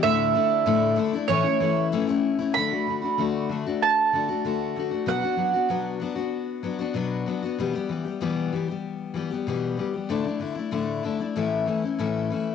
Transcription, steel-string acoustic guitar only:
X:1
M:4/4
L:1/16
Q:1/4=95
K:D
V:1 name="Steel-string acoustic guitar"
[A,,D,A,DE]2 [D,A,DE]2 [A,,D,A,DE]2 [D,A,DE] [A,DE] [A,,E,A,CE] [A,CE] [E,A,CE]2 [A,,E,A,CE] [A,CE]2 [A,CE] | [D,A,DF] [A,DF] [D,A,DF] [A,DF] [D,A,DF]2 [D,A,DF] [A,DF]3 [D,A,DF] [A,DF] [D,A,DF]2 [D,A,DF] [A,DF] | [B,,F,B,DF] [B,DF] [F,B,DF] [B,DF] [B,,F,B,DF]2 [F,B,DF] [B,DF]3 [F,B,DF] [B,DF] [B,,F,B,DF]2 [F,B,DF] [B,DF] | [B,,E,G,B,G] [G,B,G] [E,G,B,G] [G,B,G] [B,,E,G,B,G]2 [E,G,B,G] [G,B,G]3 [E,G,B,G] [G,B,G] [B,,E,G,B,G]2 [E,G,B,G] [G,B,G] |
[A,,D,A,DE] [A,DE] [D,A,DE] [A,DE] [A,,D,A,DE]2 [D,A,DE] [A,DE] [A,,E,A,CE]2 [E,A,CE] [A,CE] [A,,E,A,CE]2 [E,A,CE]2 |]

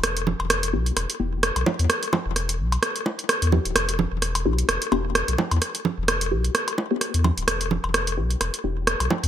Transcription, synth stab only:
X:1
M:4/4
L:1/16
Q:"Swing 16ths" 1/4=129
K:Em
V:1 name="Synth stab"
z6 [B,DEG] z3 [B,DEG] z4 z | z12 z2 [B,DEG] z | z6 [B,DEG] z3 [B,DEG] z4 z | z6 [B,DEG] z4 [B,DEG] z4 |
z6 [B,DEG] z3 [B,DEG] z4 z |]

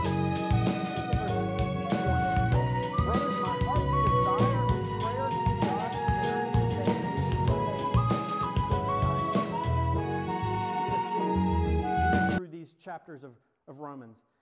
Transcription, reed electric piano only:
X:1
M:4/4
L:1/8
Q:1/4=97
K:F#mix
V:1 name="Reed electric piano"
[F,EGAd]3 z [F,EGAf]3 z | [B,FBc=d^d]3 z [B,FBcd]3 [G,B,FGf]- | [G,B,FGf]2 z2 [G,B,GAf]3 z | [G,GBcde]3 z [G,GBcef]3 z |
[F,EGAd]3 z [F,EGAd]3 z |]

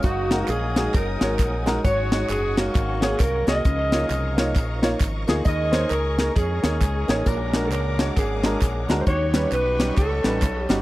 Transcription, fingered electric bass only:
X:1
M:4/4
L:1/8
Q:"Swing" 1/4=133
K:Ebdor
V:1 name="Fingered electric bass" clef=bass
G,,,2 B,,,2 G,,, A,,, B,,,2 | A,,,2 G,,,2 A,,,2 C,, C,, | D,,2 C,,2 B,,,2 A,,, =D,, | E,,2 D,,2 F,, E,, D,, =A,,, |
B,,,2 ^C,,2 A,,,2 B,,, =D,, | E,,2 =B,,,2 D,, =A,,, B,,, =G,,, |]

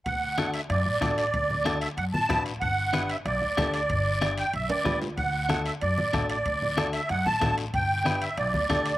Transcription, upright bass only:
X:1
M:4/4
L:1/8
Q:1/4=188
K:Dmix
V:1 name="Upright bass" clef=bass
D,,4 F,, A,,, A,,,2 | D,,4 F,, A,,, A,,,2 | G,,,4 B,,, D,, D,,2 | G,,,4 B,,, D,, D,,2 |
D,,4 F,, A,,, A,,,2 | D,,4 F,, A,,, A,,,2 | G,,,4 B,,, D,, D,,2 |]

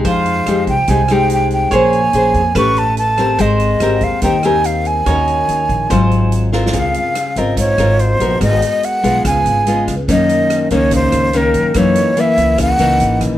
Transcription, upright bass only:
X:1
M:4/4
L:1/8
Q:1/4=144
K:Ab
V:1 name="Upright bass" clef=bass
F,,2 F,, C,, C,,4 | B,,,2 B,,, F,, =A,,,4 | A,,,2 A,,, E,, E,,4 | E,,2 E,, B,,, A,,,4 |
[K:Db] D,, z2 A,,,2 A,,,2 B,,, | A,,, z2 _C,, D,, A,,,2 D,, | G,, z2 D,,2 D,,2 G,, | G,, z2 D,,2 D,, A,,, B,,, |]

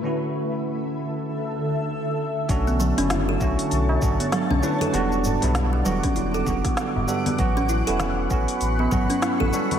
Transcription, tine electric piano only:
X:1
M:4/4
L:1/16
Q:"Swing 16ths" 1/4=98
K:Bm
V:1 name="Tine electric piano"
[D,A,CEF]16 | [A,CDF]3 [D,A,CE]3 [D,A,CF]4 [A,CDF]4 [A,CDB]2 | [G,B,DF]3 [G,B,DE]3 [D,B,F]4 [D,B,F]4 [G,B,DA]2 | [B,CF]3 [B,CE]3 [B,CF]4 [B,CF]4 [G,B,CA]2 |]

